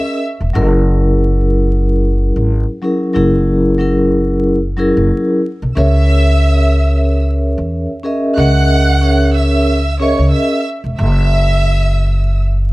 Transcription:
Already playing: C#4 G#4 A#4 D#5 E5 E6
0.40 E1
0.53 F#1 F#3 C#4 E4 G#4 A#4
2.36 G#1
2.82 F#3 C#4 E4 G#4 A#4
3.13 F#1 F#3 C#4 E4 G#4 A#4
3.78 F#3 C#4 E4 G#4 A#4
4.77 F#3 C#4 E4 G#4 A#4
4.97 F#1
5.62 B1
5.76 C#2 C#4 G#4 A#4 C#5 E5 E6
7.58 E2
8.03 C#4 G#4 A#4 D#5 E5
8.36 C#2 C#4 G#4 A#4 D#5 E5 F#5 F#6
9.01 C#4 G#4 A#4 C#5 E5
9.35 E5 E6
10.00 C#4 G#4 A#4 C#5 D#5 E5 C#6
10.19 C#2
10.32 E5 E6
10.84 E1
10.98 F#1 E5 E6

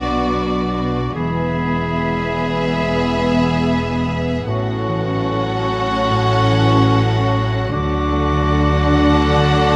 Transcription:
Already playing: B1 B2 F#3 B3 D4 F#4 D5 D6
0.33 F#4
0.74 D4
1.15 E1 E2 E3 G#3 B3 G#4 E5 B5
1.57 E4
1.97 G#4
2.38 B3
2.80 E3
3.22 E4
3.62 G#4
4.05 B3
4.46 A1 A2 F#3 C#4 F#4 A4 F#5 C#6
4.88 E3
5.29 F#4
5.70 C#4
6.10 A2
6.51 E3
6.92 F#4
7.32 C#4
7.71 D2 D3 F#3 D4 F#4 A4 F#5 D6
8.12 A3
8.53 F#4
8.95 D4
9.36 D3

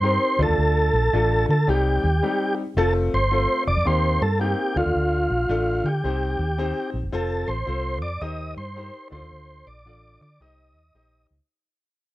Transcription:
Already playing: G2 C5
0.03 C4 D#4 G4 A#4
0.39 D2 A3 D4 F4 A4
0.49 D#2
0.58 D2
0.93 A#1
1.13 A1 A3 D4 F4 A4
1.49 D3 A4
1.67 C2 G3 C4 D#4 G4
2.04 D#2
2.23 G3 C4 D#4 G4
2.77 F1 A3 C4 F4 A4
3.14 G1 C5
3.31 A3 C4 F4 A4
3.67 F1 D5
3.77 F2
3.85 D#2 A#3 C4 D#4 G4 C5
4.21 G2 A4
4.40 A#3 C4 D#4 G4
4.76 D2 A3 D4 F4 A4
4.86 D#2
4.95 D2
5.30 A#1
5.49 A1 A3 D4 F4 A4
5.84 D3 G4
6.04 C2 C4 D#4 G4 C5
6.39 D#2
6.58 C4 D#4 G4 C5
6.94 A#1
7.03 F#1
7.12 F1 C4 F4 A4 C5
7.48 A1 C5
7.66 C2 C4 F4 A4 C5
8.02 F2 D5
8.21 D#2 D#4 G4 A#4 C5 D#5
8.57 G2 C5
8.76 D#4 G4 A#4 C5
9.11 D2 D4 F4 A4 C5 D5
9.21 D#2
9.31 D2
9.67 A#1 D5
9.85 A1 D4 F4 A4 D5
10.21 D3 D5
10.40 C2 D#4 G4 C5 D#5
10.75 D#2
10.95 A#1 D#4 G4 C5 D#5
11.30 C#2

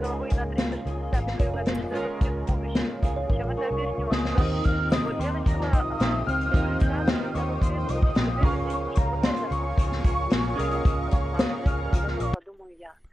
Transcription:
Already playing: C#2 G#3 C#4 F4 A#4
0.04 C#3 G#4, closed hi-hat
0.30 C#2 A#3, kick, closed hi-hat
0.58 F4, snare, closed hi-hat
0.71 closed hi-hat
0.85 C#2 G#4, closed hi-hat
1.12 G#1 F4, kick, closed hi-hat
1.27 snare
1.39 F1 F4 G#4 C#5, kick, closed hi-hat
1.54 C#4 A#4
1.65 F4, snare, closed hi-hat
1.81 G#4
1.92 G#3 C#4 F4 G#4, closed hi-hat
1.96 A#4
2.21 C#2 C#3 G#4, kick, closed hi-hat
2.47 C#2 A#3, kick, closed hi-hat
2.75 F4, snare, closed hi-hat
3.02 C#2 G#4 F5, kick, closed hi-hat
3.16 F4 C#5
3.29 G#1 C#4 F4 A#4, kick
3.44 A#1 G#4
3.56 C#4 G#4 A#4 C#6
3.71 C2 G#4
3.83 F4
3.98 C#2
4.10 C#2 G#4 D#6, snare
4.25 snare
4.36 D#2 D#3 C4 F4 G4 A#4 C5 F5 G5 D#6, kick, crash
4.41 D#5
4.64 D#2 C4 F6, kick, closed hi-hat
4.91 D#4 D#6, snare, closed hi-hat
5.19 D#2 G4 C6, closed hi-hat
5.46 D#2 F3 A#5, kick, closed hi-hat
5.60 snare
5.73 C2 D#4 D#6, kick, closed hi-hat
5.99 A#1 G4, snare, closed hi-hat
6.27 C#2 C4 F6, closed hi-hat
6.41 closed hi-hat
6.51 D#2 D#3 C4 F4 G4 A#4, kick, closed hi-hat
6.57 D#5
6.80 D#2 C4 G6, kick, closed hi-hat
7.08 D#4 F6, snare, closed hi-hat
7.34 D#2 G4 C#6, closed hi-hat
7.61 D#2 F3 C6, kick, closed hi-hat
7.88 C2 D#4 D#6, closed hi-hat
8.02 kick
8.15 A#1 G4, snare, closed hi-hat
8.41 C#2 C#3 C#4 F4 G#4 A#4 G#5 C#6, kick, open hi-hat
8.45 F5
8.69 C#3, closed hi-hat
8.95 C#2 A#3 A#5, kick, closed hi-hat
9.22 F4 C6, snare, closed hi-hat
9.36 closed hi-hat
9.50 C#2 G#4 C#6, closed hi-hat
9.76 C#2 F3, kick, closed hi-hat
9.92 snare
10.03 C#2 F4 C#6, kick, closed hi-hat
10.30 A#1 G#4, snare, closed hi-hat
10.55 C2 A#3 C#4 F4 G#4 A#4 A#5 D#6, closed hi-hat
10.60 F5
10.71 closed hi-hat
10.85 C#2 C#3, kick, closed hi-hat
11.11 C#2 A#3 C#6, kick, closed hi-hat
11.38 F4 D#6, snare, closed hi-hat
11.66 C#2 G#4 F6, kick, closed hi-hat
11.92 C#2 F3, kick, closed hi-hat
12.08 snare
12.19 A#1 F4 C#6, closed hi-hat

